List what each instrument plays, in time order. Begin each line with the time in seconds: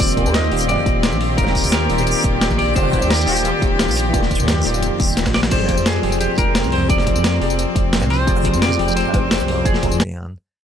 Already playing: string section C4, clean electric guitar D5
0.00 detuned saw bass D#1, tine electric piano D#3 A#3 F4 G4 D5, string section D#3 G4
0.17 kick, closed hi-hat, tambourine
0.26 detuned saw bass D#2, tambourine
0.34 clean electric guitar D#5, snare, closed hi-hat, tambourine
0.50 detuned saw bass D#1, tine electric piano D#3 A#3 F4 G4 F5, open hi-hat
0.61 tambourine
0.68 clean electric guitar D5, closed hi-hat, tambourine
0.86 detuned saw bass D#1, kick, closed hi-hat, tambourine
1.03 snare, closed hi-hat, tambourine
1.12 detuned saw bass A#1, tambourine
1.21 open hi-hat
1.36 detuned saw bass D#1, tine electric piano D#3 A#3 F4 G4 D5, clean electric guitar A#4, kick, closed hi-hat, tambourine
1.47 snare
1.55 kick, closed hi-hat, tambourine
1.64 detuned saw bass D#2, tambourine
1.72 clean electric guitar A#4, snare, closed hi-hat, tambourine
1.88 detuned saw bass D#1, tine electric piano D#3 A#3 F4 G4 D5, open hi-hat, tambourine
1.98 tambourine
2.07 closed hi-hat, tambourine
2.24 detuned saw bass D#1, kick, closed hi-hat, tambourine
2.41 snare, closed hi-hat, tambourine
2.50 detuned saw bass A#1, kick, tambourine
2.58 clean electric guitar D5, open hi-hat
2.74 detuned saw bass D#1, tine electric piano D#3 A#3 F4 G4 D5, clean electric guitar C5, kick, closed hi-hat, tambourine
2.93 kick, closed hi-hat, tambourine
3.02 detuned saw bass D#2, tambourine
3.10 clean electric guitar A#4, snare, closed hi-hat, tambourine
3.26 detuned saw bass D#1, tine electric piano D#3 A#3 F4 G4 F5, clean electric guitar G4, open hi-hat
3.36 tambourine
3.45 closed hi-hat, tambourine
3.62 detuned saw bass D#1, kick, closed hi-hat, tambourine
3.79 snare, closed hi-hat, tambourine
3.88 detuned saw bass A#1, tambourine
3.97 open hi-hat
4.12 detuned saw bass D#1, tine electric piano D#3 A#3 F4 G4 D5, kick, closed hi-hat, tambourine
4.23 snare
4.31 kick, closed hi-hat, tambourine
4.39 detuned saw bass D#2, tambourine
4.48 snare, closed hi-hat, tambourine
4.64 detuned saw bass D#1, tine electric piano D#3 A#3 F4 G4 D5, open hi-hat
4.74 tambourine
4.83 closed hi-hat, tambourine
5.00 detuned saw bass D#1, kick, closed hi-hat, tambourine
5.17 snare, closed hi-hat, tambourine
5.26 detuned saw bass A#1, kick, snare, tambourine
5.34 clean electric guitar D5, snare, open hi-hat
5.43 snare
5.50 detuned saw bass F1, tine electric piano F3 C4 G4 G#4 D5, string section C4, clean electric guitar C5, kick, closed hi-hat, crash, tambourine
5.69 kick, closed hi-hat, tambourine
5.77 detuned saw bass F2, tambourine
5.86 clean electric guitar G#4, snare, closed hi-hat, tambourine
6.02 detuned saw bass F1, tine electric piano F3 C4 G4 G#4 G5, open hi-hat
6.12 tambourine
6.21 clean electric guitar G4, closed hi-hat, tambourine
6.38 detuned saw bass F1, clean electric guitar A#4, kick, closed hi-hat, tambourine
6.55 snare, closed hi-hat, tambourine
6.64 detuned saw bass C2, tambourine
6.72 clean electric guitar C5, open hi-hat
6.88 detuned saw bass F1, tine electric piano F3 C4 G4 G#4 D5, clean electric guitar D5, kick, closed hi-hat, tambourine
6.98 snare
7.07 kick, closed hi-hat, tambourine
7.15 detuned saw bass F2, tambourine
7.24 snare, closed hi-hat, tambourine
7.40 detuned saw bass F1, tine electric piano F3 C4 G4 G#4 D5, open hi-hat
7.50 tambourine
7.59 closed hi-hat, tambourine
7.76 detuned saw bass F1, kick, closed hi-hat, tambourine
7.93 snare, closed hi-hat, tambourine
8.02 detuned saw bass C2, tambourine
8.10 clean electric guitar C5, open hi-hat
8.26 detuned saw bass F1, tine electric piano F3 C4 G4 G#4 D5, kick, closed hi-hat, tambourine
8.45 kick, closed hi-hat, tambourine
8.54 detuned saw bass F2, tambourine
8.62 clean electric guitar D5, snare, closed hi-hat, tambourine
8.78 detuned saw bass F1, tine electric piano F3 C4 G4 G#4 G5, open hi-hat
8.88 tambourine
8.96 clean electric guitar C5, closed hi-hat, tambourine
9.14 detuned saw bass F1, kick, closed hi-hat, tambourine
9.31 snare, closed hi-hat, tambourine
9.40 detuned saw bass C2, tambourine
9.48 open hi-hat
9.64 detuned saw bass F1, tine electric piano F3 C4 G#4 D5 G5, clean electric guitar G#4, kick, closed hi-hat, tambourine
9.74 snare
9.83 kick, closed hi-hat, tambourine
9.91 detuned saw bass F2, tambourine
10.00 clean electric guitar G#4, snare, closed hi-hat, tambourine